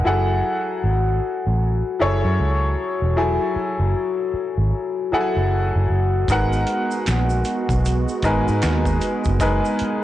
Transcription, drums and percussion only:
6.28 kick, closed hi-hat, shaker
6.53 shaker
6.67 closed hi-hat
6.91 shaker
7.06 finger snap, snare, closed hi-hat, shaker
7.30 shaker
7.45 closed hi-hat, shaker
7.69 kick, closed hi-hat, shaker
7.85 closed hi-hat, shaker
8.08 shaker
8.22 kick, closed hi-hat, shaker
8.48 shaker
8.62 finger snap, snare, closed hi-hat, shaker
8.85 kick, shaker
9.01 closed hi-hat, shaker
9.24 kick, shaker
9.40 kick, closed hi-hat, shaker
9.65 shaker
9.79 closed hi-hat

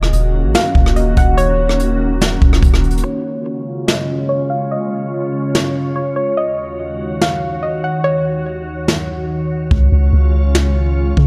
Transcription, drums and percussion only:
0.03 cross-stick
0.13 closed hi-hat
0.54 snare, closed hi-hat
0.75 kick
0.86 cross-stick
0.96 closed hi-hat
1.17 kick, closed hi-hat
1.38 closed hi-hat
1.69 cross-stick
1.80 closed hi-hat
2.21 snare, closed hi-hat
2.42 kick
2.53 cross-stick
2.63 kick, closed hi-hat
2.74 cross-stick
2.84 closed hi-hat
2.91 closed hi-hat
2.98 closed hi-hat
3.88 snare
5.55 snare
7.21 snare
8.88 snare
9.71 kick
10.55 snare
11.17 kick

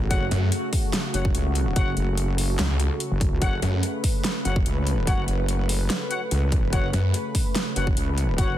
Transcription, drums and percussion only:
0.11 kick, closed hi-hat
0.31 closed hi-hat
0.52 closed hi-hat
0.73 kick, open hi-hat
0.93 snare, closed hi-hat
1.14 closed hi-hat
1.25 kick
1.35 closed hi-hat
1.55 closed hi-hat
1.76 kick, closed hi-hat
1.97 closed hi-hat
2.17 closed hi-hat
2.38 open hi-hat
2.59 snare, closed hi-hat
2.80 closed hi-hat
3.00 closed hi-hat
3.21 kick, closed hi-hat
3.42 kick, closed hi-hat
3.62 closed hi-hat
3.83 closed hi-hat
4.04 kick, open hi-hat
4.24 snare, closed hi-hat
4.45 closed hi-hat
4.56 kick
4.66 closed hi-hat
4.87 closed hi-hat
5.07 kick, closed hi-hat
5.28 closed hi-hat
5.49 closed hi-hat
5.69 open hi-hat
5.90 snare, closed hi-hat
6.11 closed hi-hat
6.31 closed hi-hat
6.52 kick, closed hi-hat
6.73 kick, closed hi-hat
6.93 closed hi-hat
7.14 closed hi-hat
7.35 kick, open hi-hat
7.55 snare, closed hi-hat
7.76 closed hi-hat
7.87 kick
7.97 closed hi-hat
8.18 closed hi-hat
8.38 kick, closed hi-hat

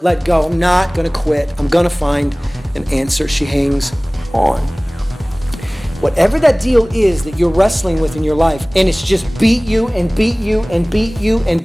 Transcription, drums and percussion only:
0.10 kick, closed hi-hat
0.21 closed hi-hat
0.31 open hi-hat
0.42 closed hi-hat
0.52 kick, closed hi-hat
0.63 closed hi-hat
0.73 kick, open hi-hat
0.84 closed hi-hat
0.95 kick, closed hi-hat
1.06 closed hi-hat
1.16 open hi-hat
1.27 closed hi-hat
1.37 kick, closed hi-hat
1.48 closed hi-hat
1.58 open hi-hat
1.69 closed hi-hat
1.80 kick, closed hi-hat
1.91 closed hi-hat
2.01 open hi-hat
2.12 closed hi-hat
2.22 kick, closed hi-hat
2.33 closed hi-hat
2.43 kick, open hi-hat
2.55 closed hi-hat
2.65 kick, closed hi-hat
2.76 closed hi-hat
2.86 open hi-hat
2.97 closed hi-hat
3.07 kick, closed hi-hat
3.19 closed hi-hat
3.29 open hi-hat
3.40 closed hi-hat
3.50 kick, closed hi-hat
3.61 closed hi-hat
3.71 open hi-hat
3.82 closed hi-hat
3.93 kick, closed hi-hat
4.04 closed hi-hat
4.14 kick, open hi-hat
4.25 closed hi-hat
4.35 kick, closed hi-hat
4.46 closed hi-hat
4.56 open hi-hat
4.68 closed hi-hat
4.78 kick, closed hi-hat
4.89 closed hi-hat
4.99 open hi-hat
5.10 closed hi-hat
5.20 kick, closed hi-hat
5.31 closed hi-hat
5.41 open hi-hat
5.53 closed hi-hat
5.63 kick, closed hi-hat
5.74 open hi-hat
5.84 kick, open hi-hat
5.95 closed hi-hat
6.05 kick, closed hi-hat
6.16 closed hi-hat
6.27 open hi-hat
6.38 closed hi-hat
6.48 kick, closed hi-hat
6.59 closed hi-hat
6.69 open hi-hat
6.80 closed hi-hat
6.90 kick, closed hi-hat
7.02 closed hi-hat
7.12 open hi-hat
7.23 closed hi-hat
7.33 kick, closed hi-hat
7.44 closed hi-hat
7.54 kick, open hi-hat
7.65 closed hi-hat
7.75 kick, closed hi-hat
7.87 closed hi-hat
7.97 open hi-hat
8.08 closed hi-hat
8.18 kick, closed hi-hat
8.29 closed hi-hat
8.39 open hi-hat
8.50 closed hi-hat
8.61 kick, closed hi-hat
8.72 closed hi-hat
8.82 open hi-hat
8.93 closed hi-hat
9.03 kick, closed hi-hat
9.14 closed hi-hat
9.24 kick, open hi-hat
9.35 closed hi-hat
9.46 kick, closed hi-hat
9.57 closed hi-hat
9.67 open hi-hat
9.78 closed hi-hat
9.88 kick, closed hi-hat
9.99 closed hi-hat
10.09 open hi-hat
10.21 closed hi-hat
10.31 kick, closed hi-hat
10.42 closed hi-hat
10.52 open hi-hat
10.63 closed hi-hat
10.73 kick, closed hi-hat
10.84 closed hi-hat
10.94 kick, open hi-hat
11.06 closed hi-hat
11.16 kick, closed hi-hat
11.27 closed hi-hat
11.37 open hi-hat
11.48 closed hi-hat

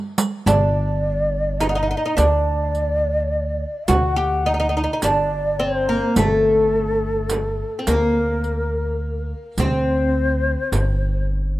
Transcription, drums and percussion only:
0.18 riq
0.47 riq, frame drum
1.60 riq, frame drum
2.18 riq, frame drum
2.75 riq
3.88 riq, frame drum
5.02 riq, frame drum
6.16 riq, frame drum
7.30 riq, frame drum
7.87 riq, frame drum
8.44 riq
9.58 riq, frame drum
10.73 riq, frame drum

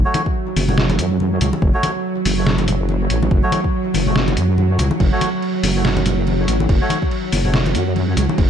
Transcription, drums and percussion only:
0.14 closed hi-hat, high conga
0.26 kick
0.56 open hi-hat, high conga, shaker
0.69 low conga
0.78 snare
0.90 closed hi-hat, high conga
0.99 closed hi-hat, shaker
1.20 high conga
1.41 closed hi-hat, low conga, shaker
1.53 high conga
1.62 kick
1.83 closed hi-hat, high conga
2.25 open hi-hat, high conga, shaker
2.47 snare
2.58 closed hi-hat, high conga
2.68 closed hi-hat, low conga, shaker
2.89 high conga
3.10 closed hi-hat
3.23 high conga
3.31 kick
3.52 closed hi-hat, high conga
3.64 kick
3.94 open hi-hat, high conga, shaker
4.07 low conga
4.16 snare
4.28 closed hi-hat, high conga
4.37 closed hi-hat, shaker
4.58 high conga
4.79 closed hi-hat, low conga, shaker
4.91 high conga
5.00 kick, crash
5.21 closed hi-hat, high conga
5.42 crash
5.64 open hi-hat, high conga, shaker
5.85 snare, crash
5.97 closed hi-hat, high conga
6.06 closed hi-hat, low conga, shaker
6.27 crash, high conga
6.48 closed hi-hat
6.60 high conga
6.69 kick, crash
6.90 closed hi-hat, high conga
7.02 kick
7.11 crash
7.32 open hi-hat, high conga, shaker
7.45 low conga
7.54 snare, crash
7.66 closed hi-hat, high conga
7.75 closed hi-hat, shaker
7.96 crash, high conga
8.17 closed hi-hat, low conga, shaker
8.29 high conga
8.38 kick, crash

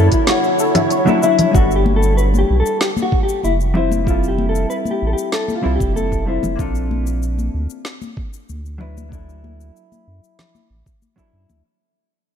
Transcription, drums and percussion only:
0.12 kick, closed hi-hat, cabasa
0.27 snare, closed hi-hat, cabasa
0.44 cabasa
0.59 cabasa
0.75 closed hi-hat, low conga, cabasa
0.90 closed hi-hat, cabasa
1.07 high conga, cabasa
1.23 cabasa
1.39 closed hi-hat, low conga, cabasa
1.55 kick, cabasa
1.71 cabasa
1.86 high conga
2.03 cabasa
2.18 cabasa
2.34 high conga, cabasa
2.66 cabasa
2.81 snare, cabasa
2.97 high conga, cabasa
3.12 kick
3.29 cabasa
3.43 high conga, cabasa
3.61 cabasa
3.75 low conga
3.92 high conga, cabasa
4.07 kick, cabasa
4.24 cabasa
4.38 high conga
4.55 cabasa
4.71 cabasa
4.85 high conga, cabasa
5.18 cabasa
5.32 snare, cabasa
5.48 high conga, cabasa
5.80 kick, cabasa
5.96 high conga, cabasa
6.12 kick, cabasa
6.43 high conga, low conga, cabasa
6.59 kick, cabasa
6.75 cabasa
6.91 high conga
7.07 cabasa
7.23 cabasa
7.38 high conga, cabasa
7.70 cabasa
7.85 snare, cabasa
8.02 high conga, cabasa
8.17 kick
8.33 cabasa
8.49 high conga, cabasa
8.65 cabasa
8.80 low conga
8.97 high conga, cabasa
9.12 kick, cabasa
9.29 cabasa
9.44 high conga
9.61 cabasa
9.76 cabasa
9.92 high conga, cabasa
10.24 cabasa
10.39 snare, low conga, cabasa
10.55 high conga, cabasa
10.86 kick, cabasa
11.02 high conga, cabasa
11.18 kick, cabasa
11.50 high conga, low conga, cabasa

